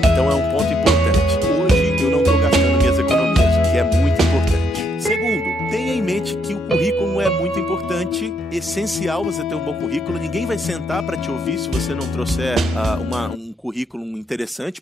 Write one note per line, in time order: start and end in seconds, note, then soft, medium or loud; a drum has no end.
0.03 0.49 E2 medium
0.03 0.31 E3 medium
0.03 0.32 G#3 medium
0.03 0.32 B3 medium
0.03 0.32 E4 medium
0.03 0.31 G#4 medium
0.03 0.83 E5 medium
0.03 kick loud
0.03 closed hi-hat medium
0.31 0.60 E4 soft
0.31 0.59 G#4 soft
0.31 closed hi-hat medium
0.35 0.60 B3 soft
0.59 0.82 E2 medium
0.59 0.87 G#3 medium
0.59 0.88 B3 medium
0.59 0.87 E4 medium
0.59 0.86 G#4 medium
0.59 closed hi-hat medium
0.86 1.32 E2 loud
0.86 1.16 E3 medium
0.86 1.13 G#3 medium
0.86 1.14 B3 medium
0.86 1.15 E4 medium
0.86 1.15 G#4 medium
0.86 1.66 C#5 medium
0.86 snare loud
0.86 closed hi-hat medium
1.14 1.42 G#3 medium
1.14 1.43 B3 medium
1.14 1.42 E4 medium
1.14 1.41 G#4 medium
1.14 kick medium
1.14 closed hi-hat medium
1.41 1.65 E3 medium
1.41 1.71 B3 soft
1.41 1.70 E4 soft
1.41 1.70 G#4 soft
1.41 closed hi-hat medium
1.69 2.15 E2 medium
1.69 1.98 E3 medium
1.69 1.98 G#3 medium
1.69 1.98 C#4 medium
1.69 1.97 E4 medium
1.69 1.96 G#4 medium
1.69 2.28 B4 medium
1.69 kick loud
1.69 closed hi-hat medium
1.97 2.25 C#4 soft
1.97 2.26 E4 medium
1.97 2.25 G#4 medium
1.97 closed hi-hat medium
2.25 2.48 E2 loud
2.25 2.53 G#3 medium
2.25 2.53 C#4 medium
2.25 2.52 E4 medium
2.25 2.51 G#4 medium
2.25 2.53 C#5 medium
2.25 closed hi-hat medium
2.52 2.99 E2 loud
2.52 2.82 E3 medium
2.52 2.79 G#3 medium
2.52 2.81 C#4 medium
2.52 2.81 E4 medium
2.52 2.80 G#4 medium
2.52 3.11 C#5 medium
2.52 snare loud
2.52 closed hi-hat medium
2.80 3.08 G#3 medium
2.80 3.09 C#4 medium
2.80 3.09 E4 medium
2.80 3.07 G#4 medium
2.80 kick medium
2.80 closed hi-hat medium
3.08 3.31 E3 medium
3.08 3.37 C#4 soft
3.08 3.36 E4 soft
3.08 3.36 G#4 soft
3.08 3.38 D#5 medium
3.08 closed hi-hat medium
3.36 3.82 E2 medium
3.36 3.64 E3 medium
3.36 3.64 G#3 medium
3.36 3.64 B3 medium
3.36 3.64 E4 medium
3.36 3.62 G#4 medium
3.36 4.45 E5 medium
3.36 kick loud
3.36 closed hi-hat medium
3.63 3.91 B3 soft
3.63 3.92 E4 soft
3.63 3.91 G#4 soft
3.63 closed hi-hat medium
3.92 4.15 E2 medium
3.92 4.19 G#3 medium
3.92 4.20 B3 medium
3.92 4.19 E4 medium
3.92 4.19 G#4 medium
3.92 closed hi-hat medium
4.19 4.66 E2 medium
4.19 4.49 E3 medium
4.19 4.47 G#3 medium
4.19 4.48 B3 medium
4.19 4.48 E4 medium
4.19 4.47 G#4 medium
4.19 snare loud
4.19 closed hi-hat medium
4.47 4.75 G#3 medium
4.47 4.76 B3 medium
4.47 4.76 E4 medium
4.47 4.73 G#4 medium
4.47 kick medium
4.47 closed hi-hat medium
4.74 4.98 E3 medium
4.74 5.04 B3 soft
4.74 5.04 E4 medium
4.74 5.03 G#4 soft
4.74 closed hi-hat medium
5.03 6.70 E2 soft
5.03 6.16 A4 medium
5.31 5.87 C#4 soft
5.59 7.25 E3 soft
5.88 6.42 C#4 soft
6.16 6.68 B3 soft
6.16 6.77 G#4 medium
6.43 6.67 C#4 soft
6.71 8.38 E2 medium
6.71 7.25 B4 medium
6.99 7.55 E4 soft
7.26 8.95 E3 soft
7.26 8.06 C#5 medium
7.56 8.11 E4 soft
7.83 8.35 B3 soft
8.12 8.67 E4 soft
8.38 10.06 E2 soft
8.67 9.23 E4 soft
8.95 10.63 E3 soft
9.23 9.80 E4 medium
9.52 11.18 C#4 soft
9.80 10.33 E4 soft
10.07 11.73 E2 medium
10.34 10.90 E4 soft
10.63 11.71 E3 soft
10.91 11.45 E4 medium
11.18 11.70 C#4 soft
11.46 11.76 E4 soft
11.73 12.42 E2 medium
11.73 13.36 E2 medium
11.73 12.58 E3 soft
11.73 12.30 B3 soft
11.73 12.85 C#4 soft
11.73 12.02 A4 medium
11.73 kick soft
11.73 closed hi-hat medium
12.01 13.36 F#4 soft
12.01 closed hi-hat medium
12.29 13.13 B3 soft
12.29 kick soft
12.29 closed hi-hat soft
12.56 13.26 E2 medium
12.56 13.36 E3 medium
12.56 snare medium
12.56 closed hi-hat medium
12.84 13.36 C#4 soft
12.84 kick soft
12.84 closed hi-hat soft
13.12 13.36 B3 medium
13.12 closed hi-hat medium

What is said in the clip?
Então é um ponto importante. Hoje eu não estou gastando minhas economias, o que é muito importante. Segundo, tenha em mente que o currículo é muito importante, essencial você ter um bom currículo. Ninguém vai sentar para te ouvir se você não trouxer uh, uma, um currículo interessante